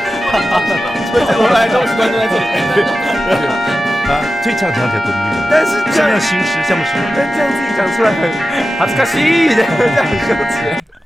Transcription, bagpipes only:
0.00 10.80 A#2 medium
0.00 5.87 A#3 medium
0.05 0.22 D5 loud
0.22 0.37 D#5 medium
0.37 0.42 F5 loud
0.42 0.78 D#5 loud
0.78 0.88 D5 medium
0.88 0.96 D#5 medium
0.96 1.45 D5 medium
1.45 1.49 F5 loud
1.49 1.81 D5 loud
1.81 1.86 G5 medium
1.86 2.00 F5 medium
2.00 2.22 C5 medium
2.00 2.03 G5 medium
2.22 2.39 D5 medium
2.39 2.58 D#5 medium
2.58 2.95 D5 loud
2.95 3.14 C5 medium
3.14 3.68 A#4 medium
3.68 4.04 D5 loud
4.04 4.23 F5 medium
4.23 4.74 C5 medium
4.74 5.87 A#4 medium
4.74 4.77 D5 medium
5.87 5.94 A#3 medium
5.94 6.01 G#3 medium
6.01 6.16 A#3 medium
6.16 6.23 D#4 medium
6.23 6.75 D4 loud
6.75 6.97 C4 medium
6.75 6.78 F4 medium
6.97 7.03 A#3 medium
7.03 7.09 G#3 medium
7.09 8.00 A#3 medium
8.00 8.05 F4 medium
8.05 8.40 D4 medium
8.40 8.49 A#3 medium
8.49 8.58 D4 medium
8.49 8.53 F4 medium
8.58 9.02 C4 medium
9.02 9.06 F4 medium
9.06 9.11 D#4 medium
9.11 9.48 D4 loud
9.48 9.60 D#4 medium
9.60 9.67 G4 medium
9.67 10.02 F4 loud
10.02 10.20 D4 medium
10.20 10.57 A#3 medium
10.57 10.80 D4 medium

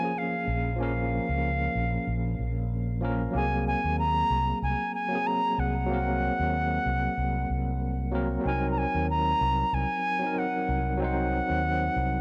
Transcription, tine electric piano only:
0.00 0.76 F3 medium
0.00 0.78 A#3 medium
0.00 0.02 C#4 medium
0.00 0.77 C#4 medium
0.00 0.05 G#4 medium
0.05 0.78 G#4 medium
0.76 2.97 F3 medium
0.76 2.99 A#3 medium
0.80 3.00 C#4 medium
0.80 3.01 A#4 loud
3.01 3.30 F3 medium
3.01 3.31 A#3 medium
3.01 3.32 C#4 medium
3.01 3.32 A#4 loud
3.31 5.06 F#3 medium
3.31 5.07 A#3 medium
3.35 5.08 C4 medium
3.35 5.09 G#4 medium
5.08 5.85 F#3 medium
5.08 5.86 A#3 medium
5.13 5.87 C4 medium
5.13 5.88 G#4 medium
5.86 8.08 F#3 medium
5.86 8.09 A#3 medium
5.91 8.11 C4 medium
5.91 8.12 A#4 loud
8.12 8.40 F#3 medium
8.12 8.42 A#3 medium
8.12 8.42 C4 medium
8.12 8.43 A#4 loud
8.41 10.16 F#3 medium
8.41 10.18 C4 medium
8.46 10.19 D#4 medium
8.46 10.20 A#4 medium
10.19 10.96 F#3 medium
10.19 10.97 C4 medium
10.24 10.98 D#4 medium
10.24 10.99 A#4 medium
10.97 12.21 F#3 medium
10.97 12.21 C4 medium
11.02 12.21 D#4 medium
11.02 12.21 C5 loud

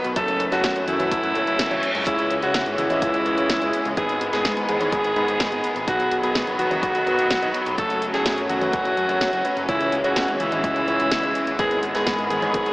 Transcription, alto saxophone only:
0.16 0.44 A4 medium
0.52 0.80 F#4 medium
0.88 1.90 E4 loud
2.07 2.35 E4 medium
2.43 2.70 F#4 medium
2.78 3.88 E4 loud
3.97 4.25 G#4 loud
4.33 4.61 G#4 medium
4.69 5.78 G#4 loud
5.88 6.15 F#4 loud
6.23 6.51 G#4 medium
6.59 7.69 F#4 loud
7.78 8.06 A4 medium
8.14 8.42 G#4 medium
8.49 9.52 F#4 loud
9.69 9.96 E4 loud
10.04 10.32 F#4 medium
10.40 11.50 E4 loud
11.59 11.87 G#4 loud
11.95 12.23 G#4 medium
12.31 12.73 G#4 loud

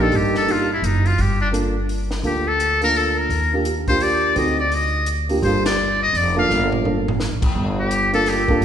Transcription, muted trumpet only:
0.02 0.17 A4 medium
0.15 0.36 G4 medium
0.37 0.53 A4 medium
0.51 0.71 F4 medium
0.73 0.87 E4 medium
0.85 1.08 D#4 medium
1.06 1.23 F4 medium
1.21 1.40 G4 medium
1.41 1.49 D4 medium
2.26 2.49 G4 medium
2.48 2.82 A4 medium
2.84 2.99 A#4 loud
2.97 3.20 A4 medium
3.18 3.53 A#4 medium
3.89 4.04 C5 medium
4.02 4.39 D5 medium
4.38 4.59 D#5 medium
4.59 4.76 D5 medium
4.74 5.08 D#5 medium
5.44 5.64 C5 medium
5.66 5.98 D5 medium
6.03 6.18 D#5 medium
6.17 6.37 D5 medium
6.39 6.70 F5 medium
7.79 8.11 G4 medium
8.14 8.30 A4 medium
8.29 8.63 G4 medium

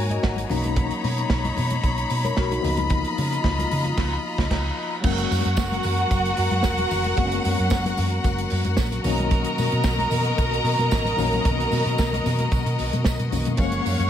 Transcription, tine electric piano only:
0.00 0.45 F#3 medium
0.00 0.46 A#3 medium
0.00 0.46 B3 medium
0.00 0.46 D#4 medium
0.00 0.52 A#4 medium
0.00 0.52 C#5 medium
0.11 0.22 D#5 medium
0.24 0.73 F#5 medium
0.49 2.59 F#3 medium
0.49 2.60 A#3 medium
0.49 2.60 C#4 medium
0.49 2.08 D#4 medium
2.24 2.36 A#4 medium
2.24 2.36 C#5 medium
2.37 2.50 F#4 medium
2.37 2.51 A#4 medium
2.52 2.63 D#4 medium
2.52 2.77 F#4 medium
2.62 3.94 F3 medium
2.62 3.94 A#3 medium
2.62 3.95 B3 medium
2.62 3.95 D#4 medium
5.01 7.12 F#3 medium
5.01 7.13 G#3 medium
5.01 7.13 A#3 medium
5.01 7.14 C#4 medium
7.15 9.00 F#3 medium
7.15 9.00 G#3 medium
7.15 9.01 A#3 medium
7.15 7.25 B3 medium
7.25 9.04 C#4 medium
9.04 11.14 D#3 medium
9.04 11.14 F#3 medium
9.04 11.15 A#3 medium
9.04 11.15 C#4 medium
11.17 13.27 D#3 medium
11.17 13.27 F#3 medium
11.17 13.28 A#3 medium
11.17 13.29 C#4 medium
13.31 13.58 D#3 medium
13.31 13.59 F#3 soft
13.31 13.57 A#3 medium
13.31 13.58 C#4 medium
13.57 14.10 F3 medium
13.57 14.10 G#3 medium
13.57 14.10 A#3 medium
13.57 14.10 C#4 medium

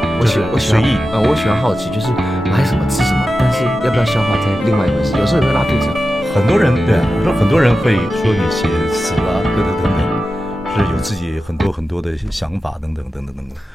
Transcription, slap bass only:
0.03 0.23 E2 medium
0.57 0.77 D2 medium
0.83 1.04 D2 loud
1.24 1.37 D2 medium
1.37 1.58 E2 medium
2.18 2.38 F#2 medium
2.45 2.65 F#2 medium
2.72 2.92 C#2 medium
2.99 3.19 C2 loud
3.39 3.49 C2 medium
3.53 3.73 C3 medium
3.93 4.13 A2 medium
4.34 4.54 G2 medium
4.87 5.07 C#2 medium
5.14 5.34 C2 loud
5.41 5.61 C2 medium
5.68 5.88 D2 medium
6.49 6.69 E2 medium
6.76 6.96 E2 medium
7.03 7.43 A1 medium
7.70 7.80 A1 loud
7.83 8.03 A2 medium
8.24 8.44 G2 medium
8.64 8.84 E2 loud
9.17 9.38 A#1 medium
9.44 9.65 A1 loud
9.85 9.95 A1 medium
9.98 10.18 A1 medium
10.79 10.99 B1 medium
11.60 11.67 D2 loud

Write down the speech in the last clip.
我喜我随意，嗯，我喜欢好奇，就是来什么吃什么，但是要不要消化，在另外一回事。有时候也会拉肚子。很多人对啊，我说很多人会说你写词啊，等等等等，是有自己很多很多的想法，等等等等等等。